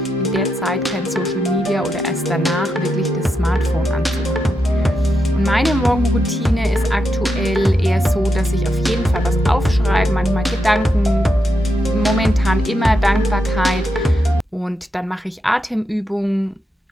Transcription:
Already playing: C4 G4
0.05 D3 A#3 F4, closed hi-hat
0.25 A4, closed hi-hat
0.36 cross-stick
0.45 A#4, closed hi-hat
0.66 C5, closed hi-hat
0.85 snare, closed hi-hat
1.05 A#4, closed hi-hat
1.16 cross-stick
1.25 closed hi-hat
1.45 F5, closed hi-hat
1.65 D5, closed hi-hat
1.85 closed hi-hat
1.92 closed hi-hat
1.99 closed hi-hat
2.05 closed hi-hat
2.26 A#4, closed hi-hat
2.45 C5, snare, closed hi-hat
2.65 closed hi-hat
2.76 cross-stick
2.85 A#4, closed hi-hat
3.05 A4, closed hi-hat
3.25 C2 D#3 G3 C4, kick, closed hi-hat
3.45 A#4, closed hi-hat
3.56 cross-stick
3.65 C5, closed hi-hat
3.85 D5, closed hi-hat
4.05 snare, closed hi-hat
4.25 C5, closed hi-hat
4.36 cross-stick
4.45 C2, kick, closed hi-hat
4.64 D#5, closed hi-hat
4.85 C2 D5, kick, closed hi-hat
5.05 closed hi-hat
5.25 closed hi-hat
5.45 C5, closed hi-hat
5.65 snare, closed hi-hat
5.85 C2, kick, closed hi-hat
6.05 closed hi-hat
6.25 closed hi-hat
6.45 A#1 D3 F3 F4, kick, closed hi-hat
6.65 A4, closed hi-hat
6.76 cross-stick
6.85 A#4, closed hi-hat
7.05 C5, closed hi-hat
7.25 snare, closed hi-hat
7.45 A#4, closed hi-hat
7.56 cross-stick
7.65 F2, kick, closed hi-hat
7.85 F5, closed hi-hat
8.05 A#1 D5, kick, closed hi-hat
8.25 closed hi-hat
8.32 closed hi-hat
8.39 closed hi-hat
8.45 closed hi-hat
8.65 A#4, closed hi-hat
8.85 C5, snare, closed hi-hat
9.05 A#1, kick, closed hi-hat
9.16 cross-stick
9.25 A#4, closed hi-hat
9.45 A#1 A4, kick, closed hi-hat
9.65 A1 E3 G3 C4 G4, kick, closed hi-hat
9.85 A4, closed hi-hat
9.96 cross-stick
10.05 C5, closed hi-hat
10.25 D5, closed hi-hat
10.45 snare, closed hi-hat
10.65 C5, closed hi-hat
10.76 cross-stick
10.85 A1, kick, closed hi-hat
11.05 E5, closed hi-hat
11.25 A1 D5, kick, closed hi-hat
11.45 closed hi-hat
11.65 closed hi-hat
11.85 C5, closed hi-hat
12.05 snare, closed hi-hat
12.25 A1, kick, closed hi-hat
12.45 closed hi-hat
12.65 closed hi-hat
12.85 G1 F3 A#3 D4, kick, closed hi-hat
13.05 A4, closed hi-hat
13.16 cross-stick
13.25 A#4, closed hi-hat
13.45 C5, closed hi-hat
13.65 snare, closed hi-hat
13.85 A#4, closed hi-hat
13.96 cross-stick
14.05 D2, kick, closed hi-hat
14.25 F5, closed hi-hat

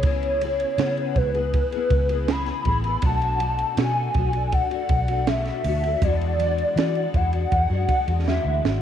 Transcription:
0.03 C#2 C#3 B3 E4 G#4 C#5, kick, ride
0.23 ride
0.41 C#3 B3 E4 G#4, ride
0.60 ride
0.78 C#3 B3 E4 G#4, snare, ride
0.97 ride
1.16 C#2 C#3 B3 E4 B4, kick, ride
1.20 G#4
1.34 B3 E4 G#4, ride
1.54 kick, ride
1.72 B3 E4 G#4, ride
1.90 C#2, kick, ride
2.09 E4 G#4, ride
2.13 B3
2.27 C#3 B3 E4 G#4 B5, snare, ride
2.46 snare, ride
2.64 A1 C#3 B3 E4 G#4, kick, ride
2.84 E4 G#4, ride
2.88 B3
3.01 B1 B2 A3 D4 F#4 A5, kick, ride
3.22 ride
3.39 B2 A3 D4 F#4, ride
3.58 ride
3.77 B2 A3 D4 F#4 G#5, snare, ride
4.14 B1 B2 A3 D4 F#4, kick, ride
4.33 A3 D4 F#4, ride
4.52 F#5, kick, ride
4.70 A3 D4 F#4, ride
4.89 B1, kick, ride
5.08 D4 F#4, ride
5.12 A3
5.27 B2 A3 D4 F#4 E5, snare, ride
5.45 snare, ride
5.64 D2 B2 A3 D4, open hi-hat, ride
5.68 F#4
5.83 A3 D4 F#4, ride
6.02 E2 E3 G#3 D4 F#4 D5, kick, hi-hat pedal, ride
6.21 ride
6.38 E3 G#3 D4, ride
6.42 F#4
6.58 ride
6.76 E3 G#3 D4 F#4 D5, snare, ride
6.95 ride
7.14 E2 E3 G#3 D4 F#4 F#5, kick, ride
7.32 G#3 D4 F#4, ride
7.52 E2, kick, ride
7.69 F#2 G#3 D4 F#4
7.89 kick, ride
8.06 E2 G#3 D4 F#4, ride
8.26 E3 G#3 D4 F#4 E5, snare
8.45 D2
8.63 G#1 E3 G#3 D4 F#4, snare

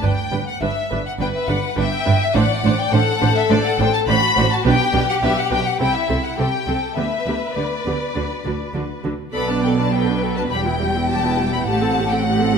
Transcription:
0.03 G1 G2 D4 B4 G5
0.32 G1 G2 D4 B4
0.48 F#5
0.62 G1 G2 D4 B4 E5
0.91 G1 G2 D4 B4
1.07 F#5
1.19 G1 G2 D4 B4 G5
1.36 E5
1.48 G1 G2 D4 B4 F#5
1.77 G1 G2 D4 B4 E5 G5
2.05 G1 G2 D4 B4
2.23 E5
2.35 A1 A2 D4 C5 D5 F#5
2.64 A1 A2 D4 C5
2.79 G5
2.92 A1 A2 D4 A4 C5 F#5
3.21 A1 A2 D4 C5
3.37 E5
3.50 A1 A2 D4 C5 D5
3.66 F#5
3.79 A1 A2 D4 C5 G5
3.94 A5
4.08 A1 A2 D4 F#4 C5 B5
4.37 A1 A2 D4 C5
4.52 A5
4.64 B1 B2 D4 G4 B4 G5
4.93 B1 B2 D4 B4
5.09 F#5
5.23 B1 B2 D4 B4 E5
5.38 F#5
5.51 B1 B2 D4 B4 G5
5.66 F#5
5.80 C2 C3 C4 E4 A4 G5
5.94 E5
6.09 C2 C3 C4 A4
6.24 F#5
6.37 C2 C3 C4 G4 A4 G5
6.67 C2 C3 C4 A4
6.96 D2 D3 B3 G4 B4 E5
7.26 D2 D3 B3 G4
7.55 D2 D3 B3 G4 D5
7.85 D2 D3 B3 G4
8.15 D2 D3 D4 F#4
8.45 D2 D3 D4 F#4
8.75 D2 D3 D4 F#4
9.04 D2 D3 D4 F#4
9.32 B1 B2 B3 A4 D5 B5
9.49 D4 B4 A5
9.62 B3 A4 G5
9.78 D4 B4 A5
9.92 B3 A4 B4 G5
10.07 D4 B4
10.22 B3 A4
10.36 D4 B4 A5
10.49 E1 E2 G3 G4 G5 B5
10.64 B3 E4 G5
10.80 G3 G4
10.95 B3 E4
11.08 G3 G4 A5
11.24 B3 E4
11.38 G3 G4
11.52 B3 E4 B5
11.67 A1 A2 A3 G4 F#5 A5
11.82 C4 A4
11.97 A3 G4
12.10 C4 A4 G5
12.25 A3 G4 F#5
12.40 C4 A4
12.54 A3 G4

